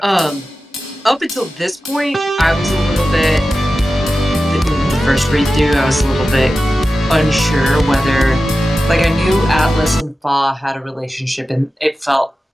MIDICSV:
0, 0, Header, 1, 6, 480
1, 0, Start_track
1, 0, Tempo, 552995
1, 161, Time_signature, 4, 2, 24, 8
1, 8695, End_track
2, 0, Start_track
2, 0, Title_t, "Lead electric guitar"
2, 0, Program_c, 0, 29
2, 1866, Note_on_c, 0, 67, 81
2, 2101, Note_on_c, 0, 74, 80
2, 2104, Note_off_c, 0, 67, 0
2, 2587, Note_off_c, 0, 74, 0
2, 2591, Note_on_c, 0, 73, 81
2, 3028, Note_off_c, 0, 73, 0
2, 3082, Note_on_c, 0, 74, 99
2, 4029, Note_off_c, 0, 74, 0
2, 4033, Note_on_c, 0, 73, 77
2, 4269, Note_off_c, 0, 73, 0
2, 4280, Note_on_c, 0, 71, 87
2, 4739, Note_off_c, 0, 71, 0
2, 4743, Note_on_c, 0, 69, 70
2, 5211, Note_off_c, 0, 69, 0
2, 5211, Note_on_c, 0, 68, 70
2, 5421, Note_off_c, 0, 68, 0
2, 5709, Note_on_c, 0, 66, 76
2, 5923, Note_off_c, 0, 66, 0
2, 5940, Note_on_c, 0, 73, 80
2, 6415, Note_off_c, 0, 73, 0
2, 6418, Note_on_c, 0, 71, 74
2, 6896, Note_off_c, 0, 71, 0
2, 6900, Note_on_c, 0, 73, 97
2, 7815, Note_off_c, 0, 73, 0
2, 7846, Note_on_c, 0, 73, 86
2, 8067, Note_off_c, 0, 73, 0
2, 8079, Note_on_c, 0, 71, 89
2, 8553, Note_on_c, 0, 76, 88
2, 8572, Note_off_c, 0, 71, 0
2, 8695, Note_off_c, 0, 76, 0
2, 8695, End_track
3, 0, Start_track
3, 0, Title_t, "Clean electric guitar"
3, 0, Program_c, 1, 27
3, 2088, Note_on_c, 1, 55, 59
3, 2330, Note_on_c, 1, 59, 51
3, 2553, Note_off_c, 1, 55, 0
3, 2563, Note_on_c, 1, 55, 52
3, 2807, Note_on_c, 1, 62, 54
3, 3034, Note_off_c, 1, 59, 0
3, 3045, Note_on_c, 1, 59, 60
3, 3280, Note_off_c, 1, 55, 0
3, 3290, Note_on_c, 1, 55, 61
3, 3512, Note_off_c, 1, 59, 0
3, 3523, Note_on_c, 1, 59, 62
3, 3760, Note_on_c, 1, 67, 67
3, 4002, Note_off_c, 1, 55, 0
3, 4005, Note_off_c, 1, 67, 0
3, 4005, Note_on_c, 1, 54, 63
3, 4007, Note_off_c, 1, 59, 0
3, 4010, Note_off_c, 1, 62, 0
3, 4247, Note_on_c, 1, 57, 58
3, 4471, Note_off_c, 1, 54, 0
3, 4481, Note_on_c, 1, 54, 51
3, 4733, Note_on_c, 1, 62, 56
3, 4958, Note_off_c, 1, 57, 0
3, 4969, Note_on_c, 1, 57, 58
3, 5193, Note_off_c, 1, 54, 0
3, 5204, Note_on_c, 1, 54, 61
3, 5432, Note_off_c, 1, 57, 0
3, 5442, Note_on_c, 1, 57, 64
3, 5685, Note_on_c, 1, 66, 66
3, 5925, Note_off_c, 1, 57, 0
3, 5926, Note_off_c, 1, 54, 0
3, 5927, Note_off_c, 1, 66, 0
3, 5928, Note_on_c, 1, 45, 59
3, 5930, Note_off_c, 1, 62, 0
3, 6173, Note_on_c, 1, 52, 53
3, 6394, Note_off_c, 1, 52, 0
3, 6405, Note_on_c, 1, 52, 53
3, 6652, Note_on_c, 1, 61, 59
3, 6889, Note_on_c, 1, 57, 61
3, 7118, Note_off_c, 1, 52, 0
3, 7125, Note_off_c, 1, 45, 0
3, 7128, Note_on_c, 1, 52, 62
3, 7358, Note_off_c, 1, 57, 0
3, 7368, Note_on_c, 1, 57, 57
3, 7612, Note_on_c, 1, 64, 72
3, 7844, Note_off_c, 1, 52, 0
3, 7844, Note_off_c, 1, 57, 0
3, 7845, Note_off_c, 1, 61, 0
3, 7847, Note_off_c, 1, 64, 0
3, 7852, Note_on_c, 1, 44, 60
3, 8079, Note_on_c, 1, 52, 58
3, 8312, Note_off_c, 1, 52, 0
3, 8322, Note_on_c, 1, 52, 58
3, 8563, Note_on_c, 1, 59, 55
3, 8695, Note_off_c, 1, 44, 0
3, 8695, Note_off_c, 1, 52, 0
3, 8695, Note_off_c, 1, 59, 0
3, 8695, End_track
4, 0, Start_track
4, 0, Title_t, "Distorted electric guitar"
4, 0, Program_c, 2, 30
4, 2079, Note_on_c, 2, 43, 68
4, 2094, Note_on_c, 2, 50, 86
4, 2102, Note_on_c, 2, 55, 80
4, 3031, Note_off_c, 2, 43, 0
4, 3039, Note_off_c, 2, 50, 0
4, 3043, Note_off_c, 2, 55, 0
4, 3045, Note_on_c, 2, 43, 58
4, 3058, Note_on_c, 2, 50, 60
4, 3068, Note_on_c, 2, 55, 69
4, 3987, Note_off_c, 2, 50, 0
4, 3994, Note_off_c, 2, 43, 0
4, 3997, Note_on_c, 2, 50, 72
4, 4005, Note_off_c, 2, 55, 0
4, 4015, Note_on_c, 2, 57, 82
4, 4026, Note_on_c, 2, 62, 80
4, 4945, Note_off_c, 2, 50, 0
4, 4955, Note_on_c, 2, 50, 66
4, 4964, Note_off_c, 2, 62, 0
4, 4969, Note_off_c, 2, 57, 0
4, 4973, Note_on_c, 2, 57, 56
4, 4977, Note_on_c, 2, 62, 62
4, 5907, Note_off_c, 2, 50, 0
4, 5916, Note_off_c, 2, 57, 0
4, 5918, Note_off_c, 2, 62, 0
4, 5926, Note_on_c, 2, 45, 73
4, 5936, Note_on_c, 2, 52, 75
4, 5945, Note_on_c, 2, 57, 84
4, 6864, Note_off_c, 2, 45, 0
4, 6875, Note_on_c, 2, 45, 72
4, 6880, Note_off_c, 2, 57, 0
4, 6884, Note_off_c, 2, 52, 0
4, 6888, Note_on_c, 2, 52, 64
4, 6896, Note_on_c, 2, 57, 76
4, 7823, Note_off_c, 2, 45, 0
4, 7829, Note_off_c, 2, 52, 0
4, 7830, Note_on_c, 2, 40, 72
4, 7833, Note_off_c, 2, 57, 0
4, 7840, Note_on_c, 2, 47, 81
4, 7847, Note_on_c, 2, 52, 83
4, 8695, Note_off_c, 2, 40, 0
4, 8695, Note_off_c, 2, 47, 0
4, 8695, Note_off_c, 2, 52, 0
4, 8695, End_track
5, 0, Start_track
5, 0, Title_t, "Fingered electric bass"
5, 0, Program_c, 3, 33
5, 2088, Note_on_c, 3, 31, 75
5, 2272, Note_off_c, 3, 31, 0
5, 2326, Note_on_c, 3, 31, 68
5, 2511, Note_off_c, 3, 31, 0
5, 2565, Note_on_c, 3, 31, 77
5, 2751, Note_off_c, 3, 31, 0
5, 2806, Note_on_c, 3, 31, 69
5, 2991, Note_off_c, 3, 31, 0
5, 3050, Note_on_c, 3, 31, 76
5, 3234, Note_off_c, 3, 31, 0
5, 3285, Note_on_c, 3, 31, 67
5, 3471, Note_off_c, 3, 31, 0
5, 3532, Note_on_c, 3, 31, 62
5, 3715, Note_off_c, 3, 31, 0
5, 3775, Note_on_c, 3, 40, 67
5, 4008, Note_on_c, 3, 30, 69
5, 4021, Note_off_c, 3, 40, 0
5, 4193, Note_off_c, 3, 30, 0
5, 4244, Note_on_c, 3, 30, 70
5, 4430, Note_off_c, 3, 30, 0
5, 4481, Note_on_c, 3, 30, 78
5, 4668, Note_off_c, 3, 30, 0
5, 4721, Note_on_c, 3, 30, 74
5, 4908, Note_off_c, 3, 30, 0
5, 4969, Note_on_c, 3, 37, 79
5, 5153, Note_off_c, 3, 37, 0
5, 5208, Note_on_c, 3, 30, 70
5, 5392, Note_off_c, 3, 30, 0
5, 5445, Note_on_c, 3, 30, 78
5, 5630, Note_off_c, 3, 30, 0
5, 5688, Note_on_c, 3, 32, 72
5, 5872, Note_off_c, 3, 32, 0
5, 5929, Note_on_c, 3, 33, 76
5, 6112, Note_off_c, 3, 33, 0
5, 6169, Note_on_c, 3, 33, 80
5, 6352, Note_off_c, 3, 33, 0
5, 6406, Note_on_c, 3, 33, 84
5, 6590, Note_off_c, 3, 33, 0
5, 6649, Note_on_c, 3, 33, 68
5, 6831, Note_off_c, 3, 33, 0
5, 6891, Note_on_c, 3, 33, 77
5, 7073, Note_off_c, 3, 33, 0
5, 7126, Note_on_c, 3, 33, 69
5, 7309, Note_off_c, 3, 33, 0
5, 7375, Note_on_c, 3, 33, 71
5, 7554, Note_off_c, 3, 33, 0
5, 7611, Note_on_c, 3, 31, 82
5, 7791, Note_off_c, 3, 31, 0
5, 7846, Note_on_c, 3, 32, 79
5, 8027, Note_off_c, 3, 32, 0
5, 8076, Note_on_c, 3, 32, 81
5, 8261, Note_off_c, 3, 32, 0
5, 8307, Note_on_c, 3, 32, 78
5, 8495, Note_off_c, 3, 32, 0
5, 8554, Note_on_c, 3, 32, 66
5, 8695, Note_off_c, 3, 32, 0
5, 8695, End_track
6, 0, Start_track
6, 0, Title_t, "Drums"
6, 163, Note_on_c, 9, 42, 54
6, 250, Note_off_c, 9, 42, 0
6, 645, Note_on_c, 9, 42, 47
6, 732, Note_off_c, 9, 42, 0
6, 1124, Note_on_c, 9, 42, 51
6, 1211, Note_off_c, 9, 42, 0
6, 1608, Note_on_c, 9, 42, 43
6, 1695, Note_off_c, 9, 42, 0
6, 2089, Note_on_c, 9, 42, 79
6, 2090, Note_on_c, 9, 36, 97
6, 2175, Note_off_c, 9, 42, 0
6, 2176, Note_off_c, 9, 36, 0
6, 2327, Note_on_c, 9, 42, 56
6, 2414, Note_off_c, 9, 42, 0
6, 2571, Note_on_c, 9, 42, 73
6, 2658, Note_off_c, 9, 42, 0
6, 2805, Note_on_c, 9, 42, 58
6, 2892, Note_off_c, 9, 42, 0
6, 2928, Note_on_c, 9, 36, 69
6, 3015, Note_off_c, 9, 36, 0
6, 3046, Note_on_c, 9, 42, 78
6, 3049, Note_on_c, 9, 36, 78
6, 3133, Note_off_c, 9, 42, 0
6, 3136, Note_off_c, 9, 36, 0
6, 3289, Note_on_c, 9, 36, 63
6, 3289, Note_on_c, 9, 42, 55
6, 3375, Note_off_c, 9, 36, 0
6, 3376, Note_off_c, 9, 42, 0
6, 3529, Note_on_c, 9, 42, 77
6, 3616, Note_off_c, 9, 42, 0
6, 3774, Note_on_c, 9, 42, 53
6, 3861, Note_off_c, 9, 42, 0
6, 4010, Note_on_c, 9, 36, 97
6, 4012, Note_on_c, 9, 42, 73
6, 4097, Note_off_c, 9, 36, 0
6, 4099, Note_off_c, 9, 42, 0
6, 4253, Note_on_c, 9, 42, 54
6, 4340, Note_off_c, 9, 42, 0
6, 4492, Note_on_c, 9, 42, 71
6, 4579, Note_off_c, 9, 42, 0
6, 4734, Note_on_c, 9, 42, 57
6, 4821, Note_off_c, 9, 42, 0
6, 4851, Note_on_c, 9, 36, 69
6, 4937, Note_off_c, 9, 36, 0
6, 4970, Note_on_c, 9, 36, 89
6, 4974, Note_on_c, 9, 42, 67
6, 5057, Note_off_c, 9, 36, 0
6, 5060, Note_off_c, 9, 42, 0
6, 5211, Note_on_c, 9, 36, 66
6, 5213, Note_on_c, 9, 42, 52
6, 5298, Note_off_c, 9, 36, 0
6, 5299, Note_off_c, 9, 42, 0
6, 5452, Note_on_c, 9, 42, 61
6, 5539, Note_off_c, 9, 42, 0
6, 5694, Note_on_c, 9, 42, 54
6, 5781, Note_off_c, 9, 42, 0
6, 5931, Note_on_c, 9, 36, 95
6, 5932, Note_on_c, 9, 42, 78
6, 6018, Note_off_c, 9, 36, 0
6, 6018, Note_off_c, 9, 42, 0
6, 6169, Note_on_c, 9, 42, 56
6, 6256, Note_off_c, 9, 42, 0
6, 6411, Note_on_c, 9, 42, 72
6, 6498, Note_off_c, 9, 42, 0
6, 6651, Note_on_c, 9, 42, 59
6, 6737, Note_off_c, 9, 42, 0
6, 6771, Note_on_c, 9, 36, 70
6, 6857, Note_off_c, 9, 36, 0
6, 6891, Note_on_c, 9, 36, 82
6, 6892, Note_on_c, 9, 42, 82
6, 6978, Note_off_c, 9, 36, 0
6, 6978, Note_off_c, 9, 42, 0
6, 7127, Note_on_c, 9, 42, 52
6, 7129, Note_on_c, 9, 36, 65
6, 7214, Note_off_c, 9, 42, 0
6, 7216, Note_off_c, 9, 36, 0
6, 7369, Note_on_c, 9, 42, 73
6, 7456, Note_off_c, 9, 42, 0
6, 7612, Note_on_c, 9, 42, 57
6, 7698, Note_off_c, 9, 42, 0
6, 7844, Note_on_c, 9, 42, 80
6, 7846, Note_on_c, 9, 36, 99
6, 7931, Note_off_c, 9, 42, 0
6, 7932, Note_off_c, 9, 36, 0
6, 8086, Note_on_c, 9, 42, 61
6, 8173, Note_off_c, 9, 42, 0
6, 8324, Note_on_c, 9, 42, 68
6, 8411, Note_off_c, 9, 42, 0
6, 8561, Note_on_c, 9, 42, 64
6, 8648, Note_off_c, 9, 42, 0
6, 8695, End_track
0, 0, End_of_file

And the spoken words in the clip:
um up until this point i was a little bit the, the, the first read through i was a little bit unsure whether like i knew atlas and fa had a relationship and it felt